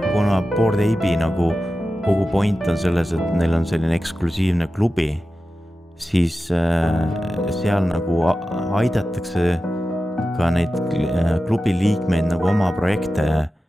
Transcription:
<<
  \new Staff \with { instrumentName = "Grand piano" } { \time 3/4 \key e \minor \tempo 4 = 54 << { d''8 b'8 e''8 d''8 e''8 d''8 | e''2~ e''8 r8 | \key gis \minor r2. | r2 <fis'' b'' dis''' ais'''>4 | } \\ { r2. | r2. | fis''16 dis''16 b'16 dis''16 b'16 fis''16 b'16 dis''16 b'16 fis''16 b'16 dis''16 | fis''16 dis''16 ais'16 dis''16 ais'16 fis''16 ais'16 dis''16 ais'16 fis''16 ais'16 dis''16 | } >> }
  \new Staff \with { instrumentName = "Grand piano" } { \clef bass \time 3/4 \key e \minor b,,16 fis16 e16 fis16 b16 fis16 b16 a16 b,,16 fis16 e16 fis16 | <e, e g d' b'>2. | \key gis \minor gis,8 <fis b dis'>4 <fis b dis'>4 <fis b dis'>8 | b,8 <fis b dis'>4 <fis b dis'>4 <fis b dis'>8 | }
>>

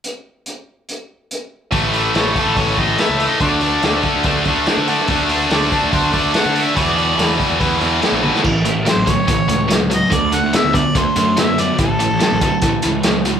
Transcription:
<<
  \new Staff \with { instrumentName = "Harmonica" } { \time 4/4 \key a \major \tempo 4 = 143 r1 | r4 cis''8 a'8 cis''8 dis''8 \tuplet 3/2 { e''4 dis''8 } | d''4. r2 r8 | r4 d''8 a'8 c''8 d''8 \tuplet 3/2 { fis''4 e''8 } |
d''4. r2 r8 | r4 c''8 cis''4. r8 dis''8 | d''8 fis''8 e''8 d''8 c''8 c''8 e''8 d''8 | a'2. r4 | }
  \new Staff \with { instrumentName = "Distorted electric guitar" } { \clef bass \time 4/4 \key a \major r1 | <a, e a>8 <a, e a>8 <a, e a>8 <a, e a>8 <a, e a>8 <a, e a>8 <a, e a>8 <a, e a>8 | <d a d'>8 <d a d'>8 <d a d'>8 <d a d'>8 <d a d'>8 <d a d'>8 <d a d'>8 <d a d'>8 | <d a d'>8 <d a d'>8 <d a d'>8 <d a d'>8 <d a d'>8 <d a d'>8 <d a d'>8 <d a d'>8 |
<e, b, e>8 <e, b, e>8 <e, b, e>8 <e, b, e>8 <e, b, e>8 <e, b, e>8 <e, b, e>8 <e, b, e>8 | <a, e>8 <a, e>8 <a, fis>8 <a, fis>8 <a, e>8 <a, e>8 <a, fis>8 <a, fis>8 | <d a>8 <d a>8 <d b>8 <d b>8 <d a>8 <d a>8 <d b>8 <d b>8 | <a, e>8 <a, e>8 <a, fis>8 <a, fis>8 <a, e>8 <a, e>8 <a, fis>8 <a, fis>8 | }
  \new Staff \with { instrumentName = "Picked electric bass" } { \clef bass \time 4/4 \key a \major r1 | a,,4 a,,8 r16 a,,8. a,,8 r16 cis,8 r16 | d,4 d,8 r16 d,8. d,8 r16 d8 r16 | d,4 d,8 r16 d,8. d,8 r16 d8 r16 |
e,4 e,8 r16 e,8. e,8 r16 bes,,8 r16 | a,,8. a,,16 r16 a,,8 r16 a,,16 r16 cis,4. | d,8. d,16 r16 d,8 r16 d,16 r16 fis,4. | a,,8. a,,16 r16 a,,8 r16 a,,16 r16 cis,4. | }
  \new DrumStaff \with { instrumentName = "Drums" } \drummode { \time 4/4 hh4 hh4 hh4 hh4 | <hho bd>8 hho8 <hho sn>8 <hho bd>8 <hho bd>8 <hho bd>8 <hho sn>8 hho8 | <hho bd>8 hho8 <hho sn>8 <hho bd>8 <hho bd>8 <hho bd>8 <hho sn>8 hho16 sn16 | <hho bd>8 hho8 <hho sn>8 <hho bd>8 <hho bd>8 <hho bd>8 <hho sn>8 hho8 |
<hho bd>8 hho8 <hho sn>8 <hho bd>8 <hho bd>8 hho8 <hho sn>8 tommh16 sn16 | <cymc bd>8 hh8 <hh sn>8 <hh bd>8 <hh bd>8 hh8 <hh sn>8 hh8 | <hh bd>8 hh8 <hh sn>16 sn16 <hh bd>8 <hh bd>8 hh8 <hh sn>8 hh8 | <hh bd>8 hh8 <hh sn>16 sn16 <hh bd>8 <hh bd>8 hh8 <hh sn>8 hh8 | }
>>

